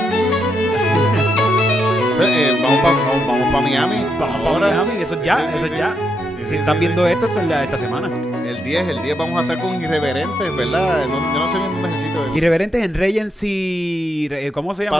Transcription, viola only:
0.00 0.10 A3 medium
0.11 0.23 A3 medium
0.21 0.33 B3 medium
0.32 0.44 A3 medium
0.42 0.52 B3 medium
0.52 0.65 A3 medium
0.63 0.73 B3 medium
0.73 0.86 G#4 medium
0.84 0.96 E4 medium
0.95 1.07 G#4 medium
1.06 1.16 E4 medium
1.16 1.28 G#4 medium
1.26 1.36 E4 medium
1.37 1.49 A4 medium
1.47 1.59 F#4 medium
1.57 1.70 A4 medium
1.68 1.78 F#4 medium
1.79 1.92 A4 medium
1.90 2.00 F#4 medium
2.01 2.13 F#4 medium
2.11 2.23 D#4 medium
2.22 2.34 F#4 medium
2.33 2.43 D#4 medium
2.44 2.56 F#4 medium
2.54 2.64 D#4 medium
2.65 2.78 C#4 medium
2.76 2.88 E4 medium
2.87 2.99 C#4 medium
2.98 3.08 E4 medium
3.09 3.21 C#4 medium
3.20 3.30 E4 medium
3.30 3.43 F#4 medium
3.41 3.54 D#4 soft
3.52 3.64 F#4 soft
3.63 3.74 D#4 soft
3.75 3.87 F#4 soft
3.86 3.96 D#4 soft
3.97 4.09 G#4 medium
4.08 4.21 E4 soft
4.19 4.31 G#4 soft
4.30 4.41 E4 soft
4.42 4.55 G#4 soft
4.53 4.64 E4 soft
4.65 4.88 G#4 medium
4.87 4.98 B4 medium
4.98 5.08 A4 medium
5.09 5.31 G#4 soft
5.31 5.72 E4 soft
5.75 5.96 F#4 soft
5.97 6.05 G#4 soft
6.18 6.39 F#4 soft
6.40 7.03 G#4 medium
7.05 7.25 B4 soft
7.26 7.38 G#4 medium
7.37 7.49 F#4 soft
7.47 7.70 E4 medium
7.68 7.81 G#4 medium
7.80 7.90 F#4 soft
8.12 8.19 D#4 soft
8.33 8.40 D#4 soft
8.76 8.82 E4 soft
8.96 9.03 E4 soft
9.38 9.45 B3 soft
9.60 9.66 B3 soft
10.02 10.09 B3 soft
10.23 10.30 B3 soft
10.45 11.10 F#4 soft
11.09 11.73 E4 soft
11.74 12.36 C#4 medium

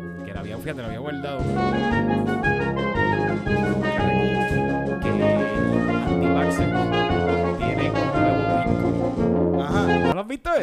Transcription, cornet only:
0.16 0.23 C#5 soft
0.51 0.58 C#5 soft
0.68 0.75 C#5 soft
0.86 0.94 F4 medium
1.03 1.11 F#4 medium
1.20 1.53 F4 medium
1.56 1.72 F#4 loud
1.72 1.89 G#4 loud
1.92 1.99 A#4 loud
2.09 2.16 G#4 loud
2.26 2.44 F#4 loud
2.42 2.59 G#4 loud
2.59 2.67 A#4 loud
2.77 2.93 C5 loud
2.95 3.14 A#4 loud
3.13 3.29 G#4 loud
3.30 3.37 F4 loud
3.48 3.55 G#4 loud
3.65 3.73 F#4 loud
3.83 3.98 D#4 loud
3.99 4.98 G#4 loud
5.02 5.10 C#4 loud
5.20 5.37 D#4 loud
5.36 5.70 C#4 loud
5.71 5.79 D#4 loud
5.88 6.05 F4 loud
6.06 6.14 F#4 loud
6.23 6.39 F4 loud
6.40 6.56 D#4 loud
6.57 6.65 F4 loud
6.74 6.82 F#4 loud
6.91 7.08 G#4 loud
7.09 7.17 F#4 loud
7.27 7.43 F4 loud
7.44 7.52 C#4 loud
7.61 7.69 F4 loud
7.78 7.86 D#4 loud
7.94 8.11 C#4 loud
8.12 9.13 F4 loud
9.88 9.95 G#4 loud
10.04 10.12 A#4 loud

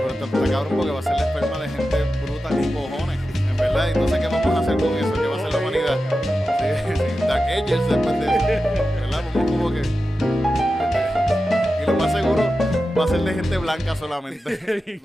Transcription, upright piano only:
0.00 0.31 C5 medium
0.33 0.45 G#3 medium
0.33 0.45 C4 medium
0.33 0.45 D#4 medium
0.33 0.45 G4 medium
0.33 0.46 A#4 medium
0.49 0.81 C5 medium
0.70 0.81 G#3 medium
0.70 0.81 C4 medium
0.70 0.82 D#4 medium
0.70 0.82 G4 medium
1.06 1.18 F5 medium
1.21 1.42 D#5 medium
1.42 1.75 C#5 medium
1.78 1.91 C5 medium
1.93 2.25 C#5 medium
2.50 2.62 G#3 medium
2.50 2.62 C4 medium
2.50 2.62 C#4 medium
2.50 2.62 F4 medium
3.59 3.71 D#5 medium
3.75 3.95 C#5 medium
3.94 4.06 G#3 medium
3.94 4.06 C4 medium
3.94 4.06 C#4 medium
3.94 4.06 F4 medium
3.94 4.08 C5 medium
4.11 4.31 D#5 medium
4.32 4.44 E5 medium
4.44 4.64 G3 medium
4.44 4.64 B3 medium
4.44 4.64 D4 medium
4.44 4.64 F#4 medium
4.44 4.67 F5 medium
4.67 4.98 G#3 medium
4.67 4.98 C4 medium
4.67 4.98 D#4 medium
4.67 4.98 G4 medium
4.67 4.80 C5 medium
4.82 5.03 B4 medium
5.03 5.15 A4 medium
5.17 5.30 A#4 medium
5.54 5.75 C#5 medium
5.75 5.87 B4 medium
5.90 6.11 C5 medium
6.12 6.24 C#5 medium
6.27 6.47 D#5 medium
6.48 6.60 F5 loud
6.62 6.83 D#5 medium
6.85 6.96 G4 medium
6.99 7.20 C5 medium
7.21 7.32 D#5 medium
7.35 7.55 F5 medium
7.57 7.68 G#4 medium
7.71 7.91 B4 medium
7.90 8.37 G#3 medium
7.90 8.37 B3 medium
7.90 8.37 D#4 medium
7.90 8.37 F4 medium
7.90 8.04 D#5 medium
8.07 8.27 F5 medium
8.28 8.40 G5 loud
8.43 8.64 D#5 medium
8.64 8.76 D5 medium
8.79 9.11 C#5 medium
9.35 9.81 G#3 medium
9.35 9.81 B3 medium
9.35 9.81 D#4 medium
9.35 9.81 F4 medium
10.21 11.20 A#3 medium
10.21 11.20 C4 medium
10.21 11.20 E4 medium
10.21 11.21 G4 medium
10.44 10.56 G#5 medium
10.59 10.79 G5 medium
10.80 10.92 F5 medium
10.94 11.15 E5 medium
11.15 11.28 F5 loud
11.30 11.51 D5 medium
11.47 11.49 D#5 medium
11.52 11.64 E5 loud
11.66 11.87 D#5 medium
11.87 11.99 G#3 medium
11.87 11.99 C4 medium
11.87 11.99 D#4 medium
11.87 11.99 G4 medium
11.87 12.00 C#5 medium
12.03 12.23 F5 loud
12.23 12.34 A#3 medium
12.23 12.35 C4 medium
12.23 12.35 E4 medium
12.23 12.35 G4 medium
12.23 12.37 D#5 medium
12.38 12.59 E5 medium
12.60 12.72 C#5 medium
12.74 12.95 C5 medium
12.96 13.08 B4 medium
13.09 13.63 G#3 medium
13.09 13.63 C4 medium
13.09 13.63 D#4 medium
13.09 13.63 G4 medium
13.09 14.13 C5 medium

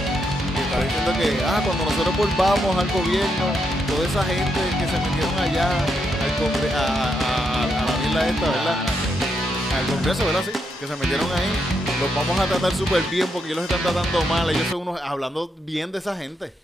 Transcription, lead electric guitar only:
0.07 0.15 F#5 loud
0.15 0.22 A5 loud
0.23 0.33 A5 medium
0.56 0.63 A5 loud
0.64 0.72 G#5 medium
0.71 0.79 F#5 medium
0.80 0.89 E5 loud
0.89 1.13 F#5 loud
1.15 1.22 D5 loud
1.22 1.30 C#5 medium
1.30 1.38 B4 medium
1.39 1.47 D5 loud
1.46 1.54 E5 loud
1.54 1.63 F#5 medium
1.63 1.71 G#5 loud
1.71 1.78 A5 loud
1.80 2.60 A5 loud
2.90 2.98 F#5 medium
2.98 3.04 A5 loud
3.05 3.12 C#6 loud
3.13 3.23 B5 loud
3.23 3.30 A5 medium
3.30 3.39 G#5 medium
3.39 3.47 F#5 medium
3.48 3.56 E5 medium
3.56 3.64 F#5 medium
3.64 3.69 A5 loud
4.29 4.38 G#5 loud
4.39 4.47 F#5 medium
4.46 4.54 G#5 loud
4.54 4.63 A5 loud
4.63 4.72 G#5 medium
4.72 4.81 F#5 loud
4.81 4.89 E5 loud
4.89 5.05 F#5 loud
5.04 5.12 B5 loud
5.12 5.22 G#5 loud
5.22 5.30 A5 loud
5.30 5.38 G#5 medium
5.40 5.47 F#5 loud
5.48 5.55 E5 medium
5.55 5.63 F#5 loud
5.63 5.71 E5 loud
5.71 5.80 C5 loud
5.80 5.87 D5 loud
5.88 5.96 C#5 loud
5.97 6.04 F#4 medium
6.04 6.13 A4 medium
6.14 6.21 C#5 medium
6.22 6.84 D5 loud
7.63 7.69 E5 medium
7.69 7.78 F#5 loud
7.78 7.86 G#5 loud
7.86 8.12 A5 loud
8.12 8.20 G#5 loud
8.20 8.28 F#5 medium
8.28 8.38 G#5 medium
8.38 8.45 A5 loud
8.45 8.54 A#5 loud
8.55 8.78 A5 loud

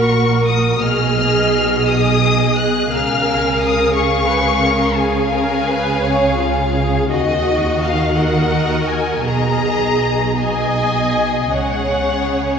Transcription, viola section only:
0.00 0.81 A#4 medium
0.80 2.90 G#4 medium
2.90 3.92 A#4 medium
3.93 4.29 G#4 medium
4.28 4.63 B4 medium
4.65 4.99 A#4 medium
4.98 5.32 G#4 medium
5.32 5.68 A#4 medium
5.68 6.03 B4 medium
6.02 6.38 C#5 medium
6.38 6.74 F4 medium
6.74 7.10 G#4 medium
7.08 8.13 F#4 medium
8.16 9.25 A#4 medium
9.25 10.37 G#4 medium
10.37 11.52 D#5 medium
11.53 12.58 C#5 medium

